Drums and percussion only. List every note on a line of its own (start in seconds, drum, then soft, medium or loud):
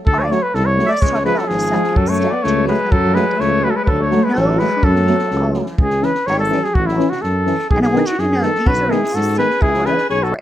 0.07 kick medium
0.32 snare soft
0.55 snare soft
0.79 snare soft
1.02 kick medium
1.15 snare soft
1.25 snare soft
1.38 snare soft
1.50 snare soft
1.61 snare soft
1.72 snare soft
1.84 snare soft
1.96 kick medium
2.20 snare soft
2.44 snare soft
2.68 snare soft
2.92 kick loud
3.16 snare soft
3.40 snare soft
3.87 kick medium
4.11 snare soft
4.35 snare soft
4.59 snare soft
4.83 kick medium
4.96 snare soft
5.07 snare soft
5.19 snare soft
5.31 snare soft
5.54 snare soft
5.66 snare soft
5.78 kick loud
5.90 snare soft
6.03 snare soft
6.15 snare soft
6.27 snare soft
6.52 snare soft
6.64 snare soft
6.75 kick medium
6.89 snare soft
7.00 snare soft
7.12 snare soft
7.24 snare soft
7.47 snare soft
7.59 snare soft
7.71 kick medium
7.84 snare soft
7.96 snare soft
8.08 snare soft
8.19 snare soft
8.43 snare soft
8.55 snare soft
8.66 kick loud
8.92 snare soft
9.04 snare soft
9.16 snare soft
9.28 snare soft
9.39 snare soft
9.50 snare soft
9.62 kick medium
9.74 snare soft
9.86 snare soft
9.98 snare soft
10.10 snare soft